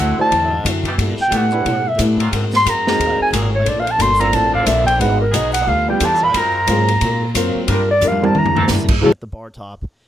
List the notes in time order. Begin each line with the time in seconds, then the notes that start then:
Already playing: D2 D3 F#3 C4 E4
0.00 C4 E4 F#5
0.18 A3 D4 E4 F#4 C5 A5
0.30 E2 D3 F#3 C4 E4, kick, ride
0.63 F#2 D3 F#3 C4 E4, kick, hi-hat pedal, ride
0.85 E3 A3 B3 G4, ride
0.98 G2 G3 B3 E4 A4, kick, ride
1.18 G5, muted upright bass stroke
1.30 A2 E3 G3 A3 B3 E4 G4 A4, kick, hi-hat pedal, ride
1.37 F#5
1.52 A3 D4 E4 G4 B4
1.65 B2 G3 B3 E4 A4, kick, ride
1.88 E5
1.98 A2 G3 B3 E4 A4, kick, hi-hat pedal, ride
2.19 F#3 A#3 C4 F4, ride
2.31 G#2 G#3 C4 F#4 A#4, kick, ride
2.53 C6, snare
2.65 F#2 G#3 C4 F#4 A#4, kick, hi-hat pedal, ride
2.70 A#5
2.87 G#3 C4 D#4 F#4 A#4, snare
2.99 D#2 G#3 C4 F#4 A#4, kick, ride
3.20 G#5, muted upright bass stroke
3.31 G#1 F#3 G#3 A#3 C4 F#4 G#4 A#4, kick, hi-hat pedal, ride
3.55 C#5
3.64 A#1 A#3 D4 A4 C5, kick, ride
3.69 D5
3.80 F5
3.87 A5, ride
3.98 G1 A#3 D4 A4 C5 C6, kick, hi-hat pedal, ride
4.19 D3 A#3 C4 D4 F4 A4 A#4 A#5, ride
4.32 A1 A#3 D4 A4 C5 A5, kick, ride
4.51 D3 A#3 C4 D4 F5
4.66 A#1 A#3 D4 A4 C5 E5, kick, hi-hat pedal, ride
4.87 G5, ride
4.99 G#1 G#3 B3 D#4 F#4 B4 F#5, kick, ride
5.20 A#4
5.31 B1 F#3 G#3 B3 D#4 F#4 G#4 B4, kick, hi-hat pedal, ride
5.35 D#5
5.53 F#5, ride
5.65 D2 G3 B3 F4 A4 F5, kick
5.88 G3 B3 D4 F4 G4 G5
5.99 E2 G3 B3 F4 G4 A4, kick, hi-hat pedal, ride
6.05 A5
6.24 B5
6.31 F#2 F#3 G#3 C4 F4 A#4, kick, ride
6.36 C4 F4 A#4 A#5
6.67 G#2 F#3 A#3 C4 F4 G#4 A#4, kick, hi-hat pedal, ride
6.88 ride
7.01 A#2 F#3 C4 F4, kick, ride
7.05 A#4
7.34 F#2 F#3 A#3 C4 F4 A#4, kick, hi-hat pedal, ride
7.55 muted upright bass stroke
7.67 G2 G3 D4 F4 A#4, kick, ride
7.73 A#4
7.91 D5
8.01 F2 G3 D4 F4 A#4, hi-hat pedal
8.08 F5
8.12 high tom
8.22 G3 C4 D4 E4 A#4 A5, high tom
8.34 E2 C3 A#3 D4 E4, mid tom
8.39 A#5
8.46 floor tom
8.56 E3 C4 D4 A4, floor tom
8.68 G2 C3 A#3 D4 E4, snare, hi-hat pedal
8.88 kick, crash
9.01 D2 C#3 D3 E3 F#3 A3 C#4 A4, kick
9.05 F#4